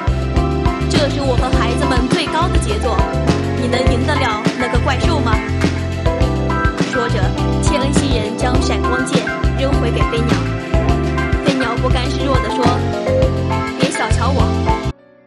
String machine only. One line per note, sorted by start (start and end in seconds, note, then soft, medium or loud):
0.00 3.24 D3 medium
0.00 3.82 F3 medium
0.00 3.24 C4 medium
0.00 1.50 G4 medium
0.00 3.24 E5 medium
1.53 3.26 A4 medium
3.28 3.86 F#3 medium
3.28 3.86 C#4 medium
3.28 3.86 A#4 medium
3.86 6.18 F3 medium
3.86 6.18 C4 medium
3.86 6.18 A4 medium
3.86 12.59 E5 medium
6.20 8.52 C3 medium
6.20 8.52 G3 medium
6.20 8.52 B3 medium
8.54 12.59 D3 medium
8.54 13.18 F3 medium
8.54 12.60 C4 medium
8.54 12.60 G4 medium
12.63 13.21 F#3 medium
12.63 13.21 C#4 medium
12.63 13.22 A#4 medium
13.22 14.91 F3 medium
13.22 14.91 C4 medium
13.22 14.91 E4 medium
13.22 14.91 A4 medium